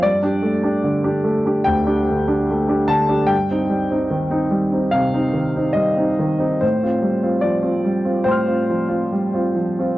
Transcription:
\new Staff \with { instrumentName = "Grand piano" } { \time 4/4 \key f \mixolydian \tempo 4 = 73 << { d''2 g''4. a''8 | g''2 f''4 ees''4 | c''4 d''4 <c'' g'' c''' f'''>2 | } \\ { g,16 <d' g'>16 a16 <d' g'>16 d16 <d' g'>16 a16 <d' g'>16 d,16 <d' g'>16 d16 <d' g'>16 a16 <d' g'>16 d16 <d' g'>16 | g,16 <c' ees'>16 g16 <c' ees'>16 ees16 <c' ees'>16 g16 <c' ees'>16 c16 <c' ees'>16 ees16 <c' ees'>16 g16 <c' ees'>16 ees16 <c' ees'>16 | a,16 <c' f'>16 g16 <c' f'>16 f16 <c' f'>16 g16 <c' f'>16 a,16 <c' f'>16 f16 <c' f'>16 g16 <c' f'>16 f16 <c' f'>16 | } >> }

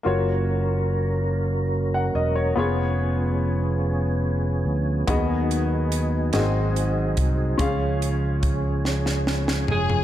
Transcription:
<<
  \new Staff \with { instrumentName = "Alto saxophone" } { \time 6/8 \key fis \major \tempo 4. = 48 r2. | r2. | r2. | r2 r8 gis'8 | }
  \new Staff \with { instrumentName = "String section" } { \time 6/8 \key fis \major r2. | r2. | r2. | r2 r8 gis'8 | }
  \new Staff \with { instrumentName = "Grand piano" } { \time 6/8 \key fis \major << { r2 r16 fis''16 dis''16 cis''16~ | cis''16 r2 r8. | dis4. gis,4. | cis4. r4. | } \\ { <ais eis' fis' cis''>2. | <b eis' gis' cis''>2. | <b fis' gis' dis''>4. <ais bis fis' gis' dis''>4. | <cis' eis' gis' eis''>2. | } >> }
  \new Staff \with { instrumentName = "Tonewheel organ" } { \time 6/8 \key fis \major <ais ais'>2. | <b gis'>2.~ | <b gis'>4. <bis gis'>4. | <gis gis'>2. | }
  \new Staff \with { instrumentName = "Tonewheel organ" } { \time 6/8 \key fis \major <fis cis'>2. | <eis cis'>2. | <fis dis'>2. | <eis cis'>2. | }
  \new Staff \with { instrumentName = "Fingered electric bass" } { \clef bass \time 6/8 \key fis \major fis,,2~ fis,,8 e,,8 | eis,,2~ eis,,8 d,8 | dis,4. gis,,4 bis,,8 | cis,2~ cis,8 eis,,8 | }
  \new DrumStaff \with { instrumentName = "Drums" } \drummode { \time 6/8 r4. r4. | r4. r4. | <hh bd>8 hh8 hh8 <hh sn>8 hh8 <hh bd>8 | <hh bd>8 hh8 <hh bd>8 sn16 sn16 sn16 sn16 tomfh16 tomfh16 | }
>>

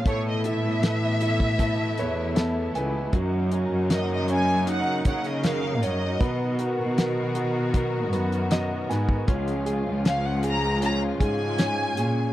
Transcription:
<<
  \new Staff \with { instrumentName = "Violin section" } { \time 4/4 \key fis \major \tempo 4 = 78 cis''16 dis''16 e''2. r8 | r4 dis''16 dis''16 gis''8 fis''8 fis''16 dis''16 eis''8 dis''8~ | dis''8 r2. r8 | r4 eis''16 fis''16 ais''8 ais''8 gis''4. | }
  \new Staff \with { instrumentName = "Grand piano" } { \time 4/4 \key fis \major a8 e'8 b'8 e'8 a'8 <b' cis''>8 <a' e''>8 <b' gis''>8 | fis8 cis'8 ais'8 cis'8 dis'8 cis''8 ais'8 cis''8 | b8 fis'8 ais'8 fis'8 ais'8 b8 <fis' dis''>8 <b gis''>8 | cis'8 gis'8 cis'8 gis'8 cis'8 gis'8 cis'8 gis'8 | }
  \new Staff \with { instrumentName = "Clean electric guitar" } { \time 4/4 \key fis \major <a b e' a'>8 <b e' a'>8 <a b e' a'>8 <b e' a'>8 <a b e' a'>4 <a b e' a'>8 <b e' a'>8 | <fis, dis fis ais cis' fis'>8 <fis ais cis' fis'>8 <fis, dis fis ais cis' fis'>8 <fis ais cis' fis'>8 <fis ais cis' fis'>4 <fis, dis fis ais cis' fis'>8 <fis ais cis' fis'>8 | <b, fis b dis' ais'>8 <b dis' ais'>8 <b, fis b dis' ais'>8 <b dis' ais'>8 <fis b dis' ais'>4 <b, fis b dis' ais'>8 <b dis' ais'>8 | <cis gis cis' eis' gis'>8 <cis' eis' gis'>8 <cis gis cis' eis' gis'>8 <cis' eis' gis'>8 <gis cis' eis' gis'>4 <cis gis cis' eis' gis'>8 <cis' eis' gis'>8 | }
  \new Staff \with { instrumentName = "String section" } { \clef bass \time 4/4 \key fis \major <b, e a e'>1 | <cis fis dis' ais'>1 | <dis b fis'>1 | <cis eis gis eis'>1 | }
  \new Staff \with { instrumentName = "Cello section" } { \clef bass \time 4/4 \key fis \major a,8. a,4.~ a,16 e,4 cis,8 | fis,8. fis,4.~ fis,16 cis4 fis,8 | b,8. b,4.~ b,16 fis,4 gis,8 | cis,8. cis,4.~ cis,16 gis,4 ais,8 | }
  \new DrumStaff \with { instrumentName = "Drums" } \drummode { \time 4/4 <hh bd>8 hh8 <hh sn>8 hh16 bd16 <hh bd>8 hh8 <hh sn>8 hh8 | <hh bd>8 hh8 <hh sn>8 hh8 hh8 <hh bd>16 hh16 <hh sn>8 hh8 | <hh bd>8 hh8 <hh sn>8 hh8 <hh bd>8 hh16 hh16 <hh sn>8 <hh sn>16 bd16 | <hh bd>16 hh16 hh8 <hh sn>8 hh8 hh8 <hh bd>8 <hh sn>8 hh8 | }
>>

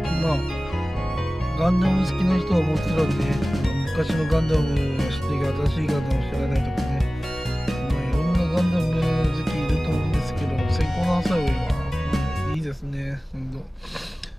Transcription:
<<
  \new Staff \with { instrumentName = "Violin" } { \time 4/4 \key ges \major \tempo 4 = 134 f'''4 ees'''8 ces'''8 des'''4 des'''4 | ees'''4 des'''8 ees'''8 ees'''4. r8 | bes'''8 aes'''8 aes'''8 ges'''4 f'''8 ges'''8 des'''8~ | des'''8 r2. r8 |
f'''4 ees'''8 ces'''8 des'''8 ees'''4. | ees'''2.~ ees'''8 r8 | ges''4 ges''4 des''8 des''4. | }
  \new Staff \with { instrumentName = "Clean electric guitar" } { \time 4/4 \key ges \major <des' aes'>8 <des' bes'>8 <des' aes'>8 <ces' aes'>4 <ees' ces''>8 <f' des''>4 | <des' aes'>8 <des' bes'>8 <des' aes'>8 <ces' aes'>4 <aes f'>4 <aes f'>8 | <des' bes'>8 <ees' ces''>8 <des' bes'>8 <des' bes'>4 <ees' ces''>8 <ges' des''>4 | <des' aes'>8 <des' bes'>8 <des' aes'>8 <ces' aes'>4 <bes ges'>4 <ces' ges'>8 |
<ces' ges'>8 <ces' aes'>8 <ces' ges'>8 <bes ges'>4 <des' bes'>8 <ees' ces''>4 | <ces' ges'>8 <des' bes'>8 <ces' aes'>8 <ces' aes'>4 <bes ges'>4 <bes ges'>8 | <des' bes'>8 <ees' ces''>8 <des' bes'>8 <des' bes'>4 <ees' ces''>8 <ges' des''>4 | }
  \new Staff \with { instrumentName = "Twelve-string acoustic guitar" } { \clef bass \time 4/4 \key ges \major <des f aes ees'>8 <f aes ees'>8 <des f aes ees'>8 <f aes ees'>8 <des f aes ees'>8 <f aes ees'>8 <des f aes ees'>8 <f aes ees'>8 | <des f aes ees'>8 <f aes ees'>8 <des f aes ees'>8 <f aes ees'>8 <des f aes ees'>8 <f aes ees'>8 <des f aes ees'>8 <f aes ees'>8 | <ges, des ges bes des'>8 <ges bes des'>8 <des ges bes des'>8 <ges bes des'>8 <ges, des ges bes des'>8 <ges bes des'>8 <des ges bes des'>8 <ges bes des'>8 | <ges, des ges bes des'>8 <ges bes des'>8 <des ges bes des'>8 <ges bes des'>8 <ges, des ges bes des'>8 <ges bes des'>8 <des ges bes des'>8 <ges ces' ees'>8 |
<ces ges ces' ees'>8 <ges ces' ees'>8 <ces ges ces' ees'>8 <ges ces' ees'>8 <ces ges ces' ees'>8 <ges ces' ees'>8 <ces ges ces' ees'>8 <ges ces' ees'>8 | <ces ges ces' ees'>8 <ges ces'>8 <ces ges ces' ees'>8 <ges ces' ees'>8 <ces ges ces' ees'>8 <ges ces' ees'>8 <ces ges ces' ees'>8 <ges ces' ees'>8 | r1 | }
  \new Staff \with { instrumentName = "Picked electric bass" } { \clef bass \time 4/4 \key ges \major des,8 des,4 f,8 aes,,8 f,,8 ces,8 ces,8 | des,8 des,4 f,8 aes,,8 f,,8 ces,8 f,,8 | ges,,8 ges,,4 bes,,8 des,8 ges,,8 des,8 f,,8 | ges,,8 ges,,4 bes,,8 des,8 ges,,8 des,8 ces,8~ |
ces,8 ces,4 ces,4 ees,8 ges,8 bes,,8 | ces,8 ces,4 ees,8 ges,,8 ces,8 ges,8 f,,8 | ges,,4. bes,,8 des,8 ees,8 des,8 ges,,8 | }
  \new DrumStaff \with { instrumentName = "Drums" } \drummode { \time 4/4 r4 r4 r4 r4 | r4 r4 sn16 sn16 sn16 sn16 sn16 sn16 sn16 sn16 | <hh bd>8 hh8 <hh sn>8 <hh bd>8 <hh bd>8 <hh bd>8 <hh sn>8 hh8 | hh8 <hh bd>8 <hh sn>8 <hh bd>8 hh8 <hh bd>8 <hh sn>8 <hh bd>8 |
hh8 hh8 <hh sn>8 <hh bd>8 <hh bd>8 <hh bd>8 <hh sn>8 hh8 | hh8 <hh bd>8 <hh sn>8 <hh bd>8 hh8 <hh bd>8 sn8 toml16 tomfh16 | <cymc bd>8 hh8 <hh sn>8 <hh bd>8 <hh bd>8 hh8 <hh sn>8 hh8 | }
>>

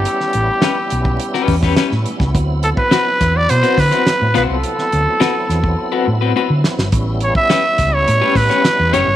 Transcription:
<<
  \new Staff \with { instrumentName = "Trumpet" } { \time 4/4 \key d \major \tempo 4 = 105 g'2~ g'8. r4 r16 | r8 a'16 b'4 d''16 c''8 b'4 b'16 a'16~ | a'2~ a'8. r4 r16 | r8 cis''16 e''4 cis''8. b'4 cis''8 | }
  \new Staff \with { instrumentName = "Clean electric guitar" } { \time 4/4 \key d \major r4 <cis' g' b'>16 r4 <cis' g' b'>16 r16 <cis' g' b'>16 <cis' g' b'>16 r8. | r4 <c' fis' b'>16 r4 <c' fis' b'>16 r16 <c' fis' c''>16 r8 <c' fis' c''>16 r16 | r4 <c' fis' b'>16 r4 <c' fis' b'>16 r16 <c' fis' b'>16 <c' fis' b'>16 r8. | r4 <cis' g' b'>16 r4 <cis' g' b'>16 r16 <cis' g' cis''>16 r8 <cis' g' cis''>16 r16 | }
  \new Staff \with { instrumentName = "Tonewheel organ" } { \time 4/4 \key d \major e'1~ | e'1~ | e'1 | e'1 | }
  \new Staff \with { instrumentName = "Tonewheel organ" } { \time 4/4 \key d \major << { <g cis'>1 | <fis c'>1~ | <fis c'>1 | <g cis'>1 | } \\ { b1~ | b1~ | b1~ | b1 | } >> }
  \new Staff \with { instrumentName = "Fingered electric bass" } { \clef bass \time 4/4 \key d \major r8 a,,16 r8. b,,8 r8 e,8 r16 a,16 r16 cis,16 | d,8. r8. e,8 b,16 r16 d16 r8 a,16 b,,16 c,16 | r8 d,16 r8. e,8 r8 a,8 r16 d16 r16 g,,16 | a,,8. r8. cis,8 a,16 r16 a,16 r8 e,16 fis,,16 g,,16 | }
  \new DrumStaff \with { instrumentName = "Drums" } \drummode { \time 4/4 hh16 sn16 hh8 <hh sn>8 hh16 bd16 hh16 sn16 <hho bd>16 <bd sn>16 <hh sn>16 sn16 hh16 <bd sn>16 | <hh bd>8 hh16 bd16 <hh sn>8 <hh bd sn>8 hh16 hh16 <hho bd sn>16 <hh sn>16 <hh sn>8 <hh sn>8 | hh16 sn16 hh8 <hh sn>8 <hh sn>16 bd16 r4 r8 sn16 sn16 | <hh bd>8 hh16 bd16 <hh sn>8 <hh bd sn>8 hh8 <hho bd sn>16 <hh sn>16 <hh sn>8 <hh sn>8 | }
>>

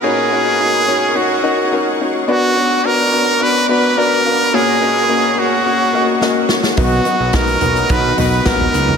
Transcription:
<<
  \new Staff \with { instrumentName = "String section" } { \time 4/4 \key b \lydian \tempo 4 = 107 << { <ais' dis'' cis'''>1 | <b d'' d'''>1 | <ais' cis'' cis'''>1 | <b dis'' dis'''>1 | } \\ { fis''1~ | fis''1~ | fis''1 | fis''1 | } >> }
  \new Staff \with { instrumentName = "Trumpet" } { \time 4/4 \key b \lydian gis'2 fis'4. r8 | fis'4 ais'4 b'8 b'8 ais'4 | gis'4. fis'2 r8 | fis'4 ais'4 b'8 b'8 ais'4 | }
  \new Staff \with { instrumentName = "Felt piano" } { \time 4/4 \key b \lydian <cis' dis' fis' ais' cis''>8 <cis' dis' fis' ais' dis''>8 <cis' dis' fis' ais' dis''>8 <cis' dis' fis' ais' cis''>8 <cis' dis' fis' ais' cis''>8 <cis' dis' fis' ais' dis''>8 <cis' dis' fis' ais' cis''>8 <cis' dis' fis' ais' cis''>8 | <b d' fis' b' d''>8 <b d' fis' b' cis''>8 <b d' fis' b' d''>8 <b d' fis' b' d''>8 <b d' fis' b' d''>8 <b d' fis' b' d''>8 <b d' fis' b' d''>8 <b d' fis' b' eis''>8 | <ais cis' fis' ais' cis''>8 <ais cis' fis' ais' dis''>8 <ais cis' fis' ais' dis''>8 <ais cis' fis' ais' cis''>8 <ais cis' fis' ais' cis''>8 <ais cis' fis' ais' dis''>8 <ais cis' fis' ais' dis''>8 <ais cis' fis' ais' cis''>8 | <b dis' fis' b' dis''>8 <b dis' fis' b' fis''>8 <b dis' fis' b' cis''>8 <b dis' fis' b' cis''>8 <b dis' fis' b' dis''>8 <b dis' fis' b' dis''>8 <b dis' fis' b' fis''>8 <b dis' fis' b' dis''>8 | }
  \new Staff \with { instrumentName = "Felt piano" } { \clef bass \time 4/4 \key b \lydian ais,4. r2 r8 | r1 | ais,4. r2 r8 | r1 | }
  \new Staff \with { instrumentName = "Steel-string acoustic guitar" } { \time 4/4 \key b \lydian r1 | r1 | r1 | <b, dis fis b dis' b'>8 <fis b dis' b'>8 <fis b dis' b'>8 <fis b dis' b'>8 <b, dis fis b dis' b'>8 <fis b dis' b'>8 <fis b dis' b'>8 <fis b dis' b'>8 | }
  \new Staff \with { instrumentName = "Analog synth bass" } { \clef bass \time 4/4 \key b \lydian r1 | r1 | r1 | b,,8 r16 b,,16 b,,8 b,,8 b,,8 b,,8 ais,,8 cis,8 | }
  \new DrumStaff \with { instrumentName = "Drums" } \drummode { \time 4/4 r4 r4 r4 r4 | r4 r4 r4 r4 | r4 r4 r4 sn8 sn16 sn16 | <hho bd>8 <hho hhp>8 <hho hhp bd sn>16 hho16 <hho hhp tomfh>16 hhp16 <hho hhp bd>8 <hho hhp tomfh>8 <hho hhp bd sn>16 tomfh16 <hho hhp>16 tomfh16 | }
>>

